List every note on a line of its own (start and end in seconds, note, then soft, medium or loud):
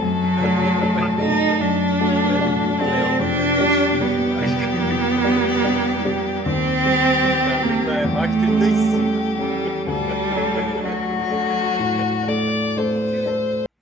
0.00 0.42 F#2 medium
0.00 1.20 F#3 loud
0.00 3.20 A4 medium
0.43 0.78 A3 medium
0.43 0.79 D4 medium
0.43 0.79 F#4 medium
0.81 1.17 A3 medium
0.81 1.17 D4 medium
0.81 1.17 F#4 medium
1.20 1.56 A3 medium
1.20 1.56 D4 soft
1.20 1.62 D#4 loud
1.20 1.56 F#4 medium
1.60 1.99 F#2 medium
1.60 2.82 D4 loud
2.01 2.37 A3 medium
2.01 2.37 D4 medium
2.01 2.37 F#4 medium
2.41 2.76 A3 medium
2.41 2.76 D4 medium
2.41 2.77 F#4 medium
2.80 3.15 A3 medium
2.80 3.21 C4 loud
2.80 3.16 D4 medium
2.80 3.16 F#4 medium
3.18 3.58 F2 medium
3.18 4.03 D4 loud
3.18 6.46 G4 medium
3.60 3.96 G3 medium
3.60 3.96 D4 medium
3.60 3.96 G4 medium
4.00 4.37 G3 medium
4.00 6.46 B3 loud
4.00 4.38 D4 medium
4.00 4.38 G4 medium
4.42 4.79 G3 medium
4.42 4.79 D4 soft
4.42 4.79 G4 medium
4.82 5.22 F2 medium
5.24 5.61 G3 medium
5.24 5.61 D4 medium
5.24 5.61 G4 medium
5.64 6.01 G3 medium
5.64 6.01 D4 medium
5.64 6.01 G4 medium
6.05 6.42 G3 medium
6.05 6.42 D4 medium
6.05 6.42 G4 medium
6.46 6.85 D#2 medium
6.46 7.64 C4 loud
6.46 8.01 G4 medium
6.86 7.21 G3 medium
6.86 7.21 C4 soft
6.86 7.21 G4 medium
7.25 7.60 G3 medium
7.25 7.60 C4 medium
7.25 7.60 G4 medium
7.63 8.00 G3 soft
7.63 8.05 A#3 loud
7.63 8.01 C4 medium
7.63 8.01 G4 medium
8.03 8.47 E2 medium
8.03 9.38 A3 loud
8.03 9.84 G4 medium
8.47 8.89 G3 soft
8.47 8.89 C#4 medium
8.47 8.89 A4 medium
8.93 9.36 G3 medium
8.93 9.36 C#4 medium
8.93 9.36 A4 medium
9.39 9.84 G3 medium
9.39 9.86 G3 medium
9.39 9.84 C#4 soft
9.39 9.84 A4 medium
9.87 10.34 D2 medium
9.87 10.86 G3 loud
9.87 10.83 A4 medium
10.35 10.80 A3 soft
10.35 10.80 D4 medium
10.35 10.80 A4 soft
10.84 12.78 F#3 medium
10.84 11.28 A3 soft
10.84 11.28 D4 soft
10.84 12.30 F#4 medium
10.84 11.29 A4 soft
11.30 11.76 A3 soft
11.30 11.76 D4 soft
11.30 11.76 A4 soft
11.79 12.27 A2 medium
12.27 12.73 A3 soft
12.27 12.73 D4 soft
12.27 12.73 A4 soft
12.27 12.79 D5 medium
12.77 13.22 A3 soft
12.77 13.22 D4 soft
12.77 13.23 A4 medium
12.77 13.66 C5 medium
13.25 13.66 A3 soft
13.25 13.66 D4 soft
13.25 13.66 A4 medium